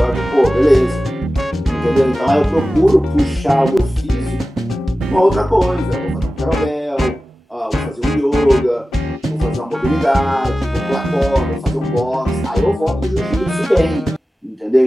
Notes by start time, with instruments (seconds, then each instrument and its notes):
Already playing: trumpet A#4
0.00 fingered electric bass A#1, muted clean electric guitar stroke, kick, shekere
0.12 baritone saxophone A#2, clean electric guitar F3 C4 C#4 G4, trombone A#3, trumpet A#4, snare, open hi-hat, high conga, low conga
0.30 tine electric piano C#4 G4 C5, muted clean electric guitar stroke
0.43 fingered electric bass G1, baritone saxophone C#3, trombone C#4, closed hi-hat, high conga, shekere
0.47 trumpet C#5
0.61 muted clean electric guitar stroke, snare
0.74 fingered electric bass A#1, clean electric guitar F3 C4 C#4 G4, kick, snare, closed hi-hat, shekere
0.91 clean electric guitar F3, tine electric piano C#4 G4 C5, muted clean electric guitar stroke, closed hi-hat, shekere
1.05 clean electric guitar D#3 F3 C4 C#4 G4, closed hi-hat, shekere
1.22 fingered electric bass D#2, high conga
1.35 clean electric guitar C#3, baritone saxophone C#3, trombone C#4, trumpet C#5, muted clean electric guitar stroke, kick, closed hi-hat, low conga, shekere
1.52 fingered electric bass F2, clean electric guitar D#3, tine electric piano C#4 G4 A#4, muted clean electric guitar stroke, snare, closed hi-hat, shekere
1.65 fingered electric bass D#2, baritone saxophone G#2, clean electric guitar F3 C#4 G#4, trombone G#3, trumpet G#4, muted clean electric guitar stroke, kick, snare, closed hi-hat, shekere
1.82 clean electric guitar F3 A#3 G#4
1.96 fingered electric bass D#2, clean electric guitar C#3, tine electric piano C#4 F4 G#4, muted clean electric guitar stroke, snare, closed hi-hat, high conga, shekere
2.13 baritone saxophone A#2, trombone A#3, trumpet A#4, snare, closed hi-hat, shekere
2.26 fingered electric bass G2, baritone saxophone G#2, clean electric guitar F3, trombone G#3, trumpet G#4, muted clean electric guitar stroke, closed hi-hat, low conga, shekere
2.44 muted clean electric guitar stroke, kick, closed hi-hat, shekere
2.57 clean electric guitar F3 A#3 G#4, tine electric piano C#4 F4 G#4, open hi-hat, high conga, low conga
2.74 fingered electric bass C#2, clean electric guitar G3, muted clean electric guitar stroke, snare, closed hi-hat
2.88 closed hi-hat, high conga, shekere
3.04 fingered electric bass D#2, tine electric piano C#4 F4 A#4, muted clean electric guitar stroke, closed hi-hat
3.18 clean electric guitar F3 A#3 C#4 G#4, kick, snare, closed hi-hat, shekere
3.35 clean electric guitar F3, muted clean electric guitar stroke, kick, snare, closed hi-hat, shekere
3.48 fingered electric bass D#3, clean electric guitar D#3 F3 A#3 C#4 G#4, closed hi-hat, low conga, shekere
3.65 tine electric piano C#4 F4 G#4, snare, high conga
3.79 fingered electric bass A#1, clean electric guitar C#3, muted clean electric guitar stroke, kick, closed hi-hat, low conga, shekere
3.96 clean electric guitar D#3, muted clean electric guitar stroke, kick, shekere
4.09 fingered electric bass A#1, clean electric guitar F3 C4 C#4 G4, tine electric piano C4 C#4 G4, kick, closed hi-hat, shekere
4.26 clean electric guitar F3 C4 C#4 G4, closed hi-hat
4.40 clean electric guitar C#3, muted clean electric guitar stroke, snare, closed hi-hat, high conga, shekere
4.56 fingered electric bass A#2, snare, high conga, shekere
4.70 clean electric guitar F3, tine electric piano C4 C#4 G4, muted clean electric guitar stroke, closed hi-hat, low conga, shekere
4.88 fingered electric bass A#1, muted clean electric guitar stroke, kick, closed hi-hat, shekere
5.01 clean electric guitar F3 C4 C#4 G4, snare, open hi-hat, high conga, low conga
5.17 clean electric guitar G3, tine electric piano C4 C#4 D#4, muted fingered electric bass stroke, muted clean electric guitar stroke
5.30 fingered electric bass G1, closed hi-hat, high conga, shekere
5.48 muted clean electric guitar stroke
5.61 fingered electric bass A#1, clean electric guitar F3 C4 C#4 G4, kick, snare, closed hi-hat, shekere
5.78 clean electric guitar F3, tine electric piano C4 C#4 A#4, muted clean electric guitar stroke, snare, closed hi-hat, shekere
5.92 clean electric guitar D#3 F3 C4 C#4 G4, closed hi-hat, low conga, shekere
6.08 fingered electric bass D#2, high conga
6.21 clean electric guitar C#3, muted clean electric guitar stroke, kick, closed hi-hat, low conga, shekere
6.38 fingered electric bass C#2, clean electric guitar D#3, tine electric piano C4 C#4 G4, muted clean electric guitar stroke, closed hi-hat, shekere
6.51 fingered electric bass D#2, baritone saxophone G#2, clean electric guitar C#3 D#3 G#3 A#3 C#4 D#4, trombone G#3, tine electric piano C#4 D#4 G#4, kick, snare, low conga, shekere
6.56 trumpet G#4
6.98 fingered electric bass D#2, baritone saxophone G#2, clean electric guitar C#3 D#3 G#3 A#3 C#4 D#4, trombone G#3, tine electric piano C#4 D#4 G#4, trumpet G#4, kick, snare, low conga, shekere
7.72 fingered electric bass D#2, baritone saxophone G#2, clean electric guitar C#3 D#3 G#3 A#3 C#4 D#4, trombone G#3, tine electric piano C#4 D#4 G#4, trumpet G#4, kick, snare, low conga, shekere
8.02 fingered electric bass D#2, baritone saxophone G#2, clean electric guitar C#3 D#3 G#3 A#3 C#4 D#4, trombone G#3, tine electric piano C#4 D#4 G#4, trumpet G#4, kick, snare, low conga, shekere
8.32 fingered electric bass D#2, baritone saxophone G#2, clean electric guitar C#3 D#3 G#3 A#3 C#4 D#4, trombone G#3, tine electric piano C#4 D#4 G#4, trumpet G#4, kick, snare, low conga, shekere
8.49 fingered electric bass D#2, baritone saxophone G#2, clean electric guitar C#3 D#3 G#3 A#3 C#4 D#4, trombone G#3, tine electric piano C#4 D#4 G#4, trumpet G#4, kick, snare, low conga, shekere
8.92 fingered electric bass D#2, clean electric guitar F3 A#3 C#4 G4, tine electric piano C#4 F4 G4, kick, crash, shekere
9.10 muted clean electric guitar stroke
9.24 fingered electric bass D#3, muted clean electric guitar stroke, snare, closed hi-hat, high conga, shekere
9.39 clean electric guitar A#3 C#4 G4, tine electric piano C#4 F4 G4, kick, snare, closed hi-hat, high conga, shekere
9.54 muted clean electric guitar stroke, closed hi-hat, shekere
9.71 clean electric guitar D#3, tenor saxophone C#4, muted clean electric guitar stroke, closed hi-hat, shekere
9.84 fingered electric bass D#2, clean electric guitar F3 A#3 C#4 G4, tine electric piano C#4 F4 G4, tenor saxophone F4, open hi-hat, high conga, low conga
10.01 tenor saxophone A#4, muted clean electric guitar stroke, snare, closed hi-hat
10.14 fingered electric bass F2, clean electric guitar D#3 G#3 C4 G4, tine electric piano G#3 D#4 G5, muted clean electric guitar stroke, kick, closed hi-hat, high conga, shekere
10.19 tenor saxophone G#4
10.31 muted clean electric guitar stroke, closed hi-hat
10.44 fingered electric bass C2, clean electric guitar C#4, snare, closed hi-hat, shekere
10.62 tenor saxophone D#4, muted clean electric guitar stroke, snare, closed hi-hat, shekere
10.74 fingered electric bass F3, clean electric guitar F3 G#3 C4 G4, snare, closed hi-hat, low conga, shekere
10.92 muted fingered electric bass stroke, snare, high conga
11.04 clean electric guitar D#3, fingered electric bass F3, open hi-hat, low conga, shekere
11.21 muted clean electric guitar stroke, kick, snare, closed hi-hat, high conga, shekere
11.35 fingered electric bass D#2, clean electric guitar F3 A#3 C#4 G4, tine electric piano G3 C#4 F4, muted clean electric guitar stroke, kick, closed hi-hat, shekere
11.52 clean electric guitar D#3, closed hi-hat
11.66 fingered electric bass D#3, muted clean electric guitar stroke, kick, snare, closed hi-hat, high conga, shekere
11.81 clean electric guitar C#3 A#3 C#4 G4, tine electric piano G3 C#4 G4, high conga, shekere
11.96 muted clean electric guitar stroke, closed hi-hat, low conga, shekere
12.13 clean electric guitar D#3, muted clean electric guitar stroke, closed hi-hat, shekere
12.25 fingered electric bass D#2, clean electric guitar F3 G3 A#3 C#4 G4, tine electric piano G3 C#4 F4, snare, closed hi-hat, high conga, low conga
12.44 muted clean electric guitar stroke, snare, closed hi-hat
12.54 fingered electric bass F2, clean electric guitar D#3, tine electric piano G#3 D#4 G4, muted clean electric guitar stroke, kick, closed hi-hat, high conga, shekere
12.58 clean electric guitar G#3 C4 G4
12.74 muted clean electric guitar stroke
12.86 fingered electric bass C2, clean electric guitar C#4, closed hi-hat, shekere
13.02 muted clean electric guitar stroke, snare, shekere
13.16 fingered electric bass F3, clean electric guitar F3 G#3 C4 G4, tenor saxophone G#3, closed hi-hat, low conga, shekere
13.32 muted fingered electric bass stroke, kick, snare, high conga
13.36 tenor saxophone C4
13.46 clean electric guitar D#3, fingered electric bass F3, tenor saxophone D#4, closed hi-hat, low conga, shekere
13.63 tenor saxophone C#4, muted clean electric guitar stroke, snare, shekere
13.76 fingered electric bass D#2, clean electric guitar F3 A#3 C#4 G4, tine electric piano G3 C#4 F4, tenor saxophone C4, kick, closed hi-hat, shekere
13.94 clean electric guitar D#3, tenor saxophone D#3, snare
14.07 fingered electric bass D#3, tenor saxophone G3, muted clean electric guitar stroke, snare, closed hi-hat, high conga, shekere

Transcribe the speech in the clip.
É a hora que, pô, beleza. Entendeu? Então aí eu procuro puxar o meu físico uma outra coisa. Eu vou fazer um kettlebell, uh, vou fazer um yoga, vou fazer uma mobilidade, vou pular corda, vou fazer um box. Aí eu volto pro jiu-jitsu bem, entendeu?